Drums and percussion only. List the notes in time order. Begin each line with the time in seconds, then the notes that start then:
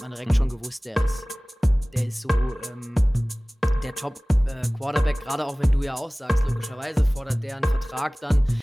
0.16 cabasa
0.30 kick, cabasa
0.49 cabasa
0.64 cabasa
0.82 cabasa
0.96 kick, cross-stick, cabasa
1.16 cabasa
1.30 cabasa
1.49 cabasa
1.63 kick, cabasa
1.82 cabasa
1.96 mid tom, cabasa
2.15 cabasa
2.29 kick, cross-stick, cabasa
2.64 cabasa
2.82 cabasa
2.97 kick, cabasa
3.15 mid tom, cabasa
3.30 cabasa
3.49 cabasa
3.63 kick, cross-stick, cabasa
3.82 cabasa
3.97 cabasa
4.16 cabasa
4.30 kick, cabasa
4.49 cabasa
4.63 mid tom, cabasa
4.82 cabasa
4.96 kick, cross-stick, cabasa
5.15 cabasa
5.30 cabasa
5.49 cabasa
5.64 kick, cabasa
5.82 cabasa
5.97 cabasa
6.16 cabasa
6.30 kick, cross-stick, cabasa
6.48 mid tom, cabasa
6.64 cabasa
6.82 cabasa
6.97 kick, cabasa
7.16 cabasa
7.30 mid tom, cabasa
7.49 cabasa
7.63 kick, cross-stick, cabasa
7.97 cabasa
8.16 cabasa
8.30 kick, cabasa
8.49 mid tom, cabasa